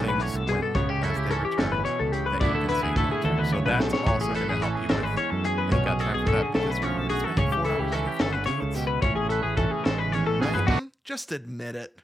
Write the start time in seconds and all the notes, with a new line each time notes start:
Already playing: B1 G#2 D3 C#4 G#4
0.08 B4
0.19 A2 C#5, closed hi-hat
0.34 C2 A4
0.47 B2 G#4, closed hi-hat
0.63 A4
0.75 C#2 C#3 B3 C#5, kick, closed hi-hat
0.89 C#4 G4
1.03 E4 A4, closed hi-hat
1.16 C#2 G4
1.30 E3 C#4 A4, closed hi-hat
1.45 G4
1.58 G1 A2 A4, snare, closed hi-hat
1.72 B4
1.85 B2 C#5, closed hi-hat
1.99 C#2 A4
2.12 C#3 G4, closed hi-hat
2.26 B4
2.40 D2 D3 A3 B3 E4 D5, kick, closed hi-hat
2.55 A4
2.69 E4 B4, closed hi-hat
2.83 D2 G#4
2.96 A3 E4 A4, kick, closed hi-hat
3.11 G#4
3.24 D2 D3 A4, high tom
3.38 B4, high tom
3.52 C#3 C#5
3.66 B1 B4, mid tom
3.79 B2 A4, snare
3.93 C#5, snare
4.06 A1 A2 B3 C#5, kick, closed hi-hat
4.21 C#4 G#4
4.34 A4 B4, closed hi-hat
4.49 A1 G#4
4.62 E3 C#4 A4, closed hi-hat
4.75 G#4
4.89 G#1 G#3 A4, snare, closed hi-hat
5.03 B4
5.16 E2 C#4 C#5, closed hi-hat
5.30 F#2 A4
5.44 G#4, closed hi-hat
5.58 B4
5.71 B1 B2 C#4 C#5, kick, closed hi-hat
5.86 G#4
5.99 G#4 A4, closed hi-hat
6.14 B1 G#4
6.27 D3 C#4 A4, kick, closed hi-hat
6.42 G#4
6.54 B1 A3 A4, snare, closed hi-hat
6.70 B4
6.82 F#2 C#4 C#5, closed hi-hat
6.97 B1 A4
7.09 F#4 G#4, closed hi-hat
7.24 A4
7.37 C#2 C#3 C#4 C#5, kick, closed hi-hat
7.52 G4
7.65 E4 A4, closed hi-hat
7.79 C#2 G4
7.92 E3 C#4 A4, closed hi-hat
8.07 G4
8.19 G1 D3 A4, snare, closed hi-hat
8.33 B4
8.46 C#3 C#5, closed hi-hat
8.60 C#2 A4
8.75 B2 G4, closed hi-hat
8.87 B4
9.02 A1 A2 C#4 C#5, kick, closed hi-hat
9.16 G#4
9.29 A4 B4, closed hi-hat
9.43 A1 G#4
9.57 E3 C#4 A4, kick, closed hi-hat
9.71 G#4
9.84 A1 G#3 A4, snare, closed hi-hat
9.98 B4
10.12 E2 C#4 C#5, closed hi-hat
10.26 A1 A4
10.40 G#4, snare
10.54 B4, floor tom
10.67 B1 B2 D3 A3 D4 F#4, kick, crash
10.71 F#4